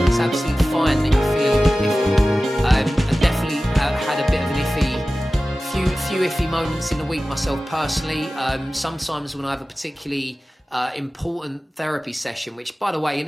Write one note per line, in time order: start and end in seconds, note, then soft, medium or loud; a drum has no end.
0.00 3.19 C3 medium
0.00 1.10 G#3 medium
0.00 0.34 F4 loud
0.00 1.08 F4 medium
0.00 0.82 C5 loud
0.00 0.82 C6 loud
0.07 0.26 A#2 loud
0.07 kick loud
0.07 snare soft
0.07 closed hi-hat medium
0.20 muted clean electric guitar stroke medium
0.32 0.46 C#4 medium
0.32 0.46 G#4 medium
0.32 0.45 C5 medium
0.32 open hi-hat medium
0.46 0.56 C2 medium
0.46 muted clean electric guitar stroke soft
0.46 closed hi-hat soft
0.58 1.15 D#4 loud
0.58 muted clean electric guitar stroke soft
0.58 kick loud
0.58 snare loud
0.58 closed hi-hat medium
0.72 0.83 C#4 medium
0.72 0.84 G#4 medium
0.72 0.85 C5 loud
0.85 1.12 G1 loud
0.85 0.96 C#4 medium
0.85 0.96 G#4 medium
0.85 0.97 C5 medium
0.85 open hi-hat medium
0.99 muted clean electric guitar stroke soft
0.99 closed hi-hat medium
1.11 1.32 G#1 loud
1.11 2.92 G#3 loud
1.11 3.21 A#3 medium
1.11 1.36 C4 medium
1.11 1.36 G4 medium
1.11 1.94 G#4 loud
1.11 3.21 A#4 loud
1.11 1.37 A#4 medium
1.11 2.92 G#5 loud
1.11 kick loud
1.11 closed hi-hat medium
1.37 muted clean electric guitar stroke soft
1.37 open hi-hat medium
1.52 1.62 G#1 loud
1.52 1.62 C4 medium
1.52 1.62 G4 medium
1.52 1.61 A#4 medium
1.52 closed hi-hat medium
1.65 muted clean electric guitar stroke soft
1.65 kick loud
1.65 snare loud
1.65 closed hi-hat medium
1.78 1.88 G#2 medium
1.78 muted clean electric guitar stroke medium
1.90 2.04 C4 medium
1.90 2.04 G4 loud
1.90 2.71 G4 loud
1.90 2.04 C5 medium
1.90 open hi-hat medium
2.05 2.14 G2 medium
2.05 2.15 C4 medium
2.05 2.15 G4 medium
2.05 2.14 A#4 medium
2.05 closed hi-hat soft
2.18 2.37 G#2 loud
2.18 kick loud
2.18 snare soft
2.18 closed hi-hat medium
2.31 muted clean electric guitar stroke soft
2.43 2.57 C4 medium
2.43 2.58 G4 medium
2.43 2.57 A#4 loud
2.43 open hi-hat medium
2.58 2.67 G#1 medium
2.58 muted clean electric guitar stroke medium
2.58 closed hi-hat soft
2.70 2.81 G#2 loud
2.70 muted clean electric guitar stroke soft
2.70 kick loud
2.70 snare medium
2.84 muted clean electric guitar stroke medium
2.84 snare medium
2.97 3.07 G#1 loud
2.97 snare loud
3.10 3.20 A1 loud
3.10 muted clean electric guitar stroke soft
3.10 snare medium
3.21 3.42 A#1 loud
3.21 5.31 D#3 medium
3.21 5.29 A#3 medium
3.21 5.32 A#3 medium
3.21 3.46 D#4 medium
3.21 3.47 G#4 medium
3.21 5.29 G#4 medium
3.21 5.31 G#4 medium
3.21 3.47 A#4 medium
3.21 5.29 D#5 loud
3.21 kick loud
3.21 closed hi-hat medium
3.49 muted clean electric guitar stroke soft
3.49 open hi-hat medium
3.63 3.73 A#1 medium
3.63 3.73 D#4 medium
3.63 3.73 G#4 medium
3.63 3.72 A#4 medium
3.63 closed hi-hat soft
3.75 3.95 C2 loud
3.75 muted clean electric guitar stroke soft
3.75 kick loud
3.75 snare medium
3.75 closed hi-hat soft
3.89 muted clean electric guitar stroke soft
4.01 4.15 D#4 medium
4.01 4.15 G#4 medium
4.01 4.14 C5 medium
4.01 open hi-hat medium
4.16 4.26 D#4 medium
4.16 4.25 G#4 medium
4.16 4.25 C5 medium
4.16 closed hi-hat soft
4.28 4.48 F2 medium
4.28 kick loud
4.28 closed hi-hat medium
4.42 muted clean electric guitar stroke medium
4.53 4.74 A#1 loud
4.53 4.68 D#4 medium
4.53 4.68 G#4 medium
4.53 4.66 A#4 loud
4.53 open hi-hat medium
4.68 muted clean electric guitar stroke soft
4.68 closed hi-hat soft
4.80 5.00 C2 medium
4.80 muted clean electric guitar stroke soft
4.80 kick loud
4.80 snare loud
4.80 closed hi-hat medium
4.94 5.05 D#4 medium
4.94 5.06 G#4 medium
4.94 5.06 A#4 medium
5.06 5.27 C2 loud
5.06 5.17 D#4 medium
5.06 5.18 G#4 medium
5.06 5.18 A#4 medium
5.06 open hi-hat medium
5.20 muted clean electric guitar stroke medium
5.20 closed hi-hat medium
5.33 5.53 C#2 loud
5.33 7.16 C#3 medium
5.33 7.14 C#4 medium
5.33 5.58 F4 medium
5.33 7.16 F4 medium
5.33 5.58 G#4 medium
5.33 7.14 C5 loud
5.33 7.16 C5 medium
5.33 5.58 C5 medium
5.33 7.14 F5 medium
5.33 kick loud
5.33 closed hi-hat medium
5.60 muted clean electric guitar stroke soft
5.60 open hi-hat medium
5.73 5.83 C#2 medium
5.73 5.84 F4 medium
5.73 5.83 G#4 medium
5.73 5.83 C5 medium
5.73 closed hi-hat soft
5.86 6.06 C#2 loud
5.86 muted clean electric guitar stroke soft
5.86 kick loud
5.86 snare loud
5.86 closed hi-hat medium
6.00 muted clean electric guitar stroke soft
6.12 6.26 F4 medium
6.12 6.26 G#4 medium
6.12 6.26 C#5 medium
6.12 open hi-hat medium
6.26 6.36 F4 soft
6.26 6.36 G#4 medium
6.26 6.36 C5 medium
6.26 closed hi-hat soft
6.39 6.58 C2 medium
6.39 kick loud
6.39 closed hi-hat medium
6.53 muted clean electric guitar stroke soft
6.64 6.84 A#1 loud
6.64 6.85 F4 medium
6.64 6.79 G#4 medium
6.64 6.78 C5 medium
6.64 open hi-hat medium
6.79 muted clean electric guitar stroke soft
6.79 closed hi-hat medium
6.91 7.11 C#2 medium
6.91 muted clean electric guitar stroke soft
6.91 kick loud
6.91 snare loud
6.91 closed hi-hat medium
7.04 muted clean electric guitar stroke soft
7.17 7.56 A#1 loud
7.17 11.60 C#3 medium
7.17 9.52 G#3 medium
7.17 7.31 C#4 medium
7.17 9.52 C#4 medium
7.17 9.50 C#4 medium
7.17 7.30 G#4 medium
7.17 9.50 C5 medium
7.17 7.29 C5 medium
7.17 9.50 G5 loud
7.17 open hi-hat medium
7.30 7.41 C#4 medium
7.30 7.41 G#4 medium
7.30 7.40 C5 medium
7.30 closed hi-hat medium
7.43 7.68 C#4 medium
7.43 7.68 G#4 medium
7.43 7.68 C5 medium
7.43 kick loud
7.43 closed hi-hat medium
7.69 muted clean electric guitar stroke soft
7.69 open hi-hat medium
7.83 7.93 A#1 medium
7.83 7.94 C#4 medium
7.83 7.93 G#4 medium
7.83 7.93 C5 medium
7.83 closed hi-hat soft
7.96 8.16 A#1 loud
7.96 muted clean electric guitar stroke soft
7.96 kick loud
7.96 snare medium
7.96 closed hi-hat medium
8.09 muted clean electric guitar stroke soft
8.22 8.36 C#4 medium
8.22 8.35 G#4 medium
8.22 8.34 C#5 medium
8.22 open hi-hat medium
8.36 8.46 C#4 medium
8.36 8.46 G#4 medium
8.36 8.46 C#5 medium
8.36 closed hi-hat soft
8.49 8.68 C2 medium
8.49 kick loud
8.49 snare soft
8.49 closed hi-hat medium
8.62 muted clean electric guitar stroke soft
8.75 8.95 C#2 medium
8.75 8.89 C#4 medium
8.75 8.89 G#4 medium
8.75 8.88 C5 medium
8.75 open hi-hat medium
8.89 muted clean electric guitar stroke soft
8.89 closed hi-hat soft
9.01 9.21 A#1 medium
9.01 muted clean electric guitar stroke medium
9.01 kick loud
9.01 snare loud
9.01 closed hi-hat medium
9.15 9.26 C#4 medium
9.15 9.27 G#4 medium
9.15 9.27 C5 medium
9.27 9.54 G1 medium
9.27 9.38 C#4 medium
9.27 9.39 G#4 medium
9.27 9.39 C5 medium
9.27 open hi-hat medium
9.41 muted clean electric guitar stroke soft
9.41 closed hi-hat medium
9.53 9.73 G#1 loud
9.53 11.62 G3 medium
9.53 11.62 A#3 medium
9.53 9.78 C4 medium
9.53 11.60 D#4 loud
9.53 9.78 G4 medium
9.53 9.79 A#4 medium
9.53 11.61 C5 loud
9.53 11.60 G#5 loud
9.53 kick loud
9.53 closed hi-hat medium
9.79 muted clean electric guitar stroke soft
9.79 open hi-hat medium
9.93 10.03 G#1 loud
9.93 10.04 C4 soft
9.93 10.04 G4 medium
9.93 10.03 A#4 medium
9.93 closed hi-hat medium
10.06 10.26 A#1 medium
10.06 muted clean electric guitar stroke soft
10.06 kick medium
10.06 snare medium
10.06 closed hi-hat soft
10.20 muted clean electric guitar stroke medium
10.32 10.46 C4 medium
10.32 10.46 G4 medium
10.32 10.46 C5 medium
10.32 open hi-hat medium
10.46 10.57 C4 soft
10.46 10.56 G4 medium
10.46 10.56 A#4 medium
10.46 closed hi-hat soft
10.59 10.79 A#1 medium
10.59 kick loud
10.59 snare soft
10.59 closed hi-hat medium
10.72 muted clean electric guitar stroke soft
10.85 11.05 G#1 medium
10.85 10.99 C4 medium
10.85 10.99 G4 medium
10.85 10.98 A#4 medium
10.85 open hi-hat medium
10.99 muted clean electric guitar stroke soft
10.99 closed hi-hat soft
11.12 11.31 G1 medium
11.12 muted clean electric guitar stroke soft
11.12 kick loud
11.12 high tom medium
11.26 muted clean electric guitar stroke medium
11.38 11.58 G1 loud
11.38 11.52 C4 medium
11.38 11.51 G4 loud
11.38 11.51 A#4 medium
11.38 mid tom medium
11.52 11.62 C4 soft
11.52 11.62 G4 medium
11.52 11.62 A#4 medium
11.52 floor tom loud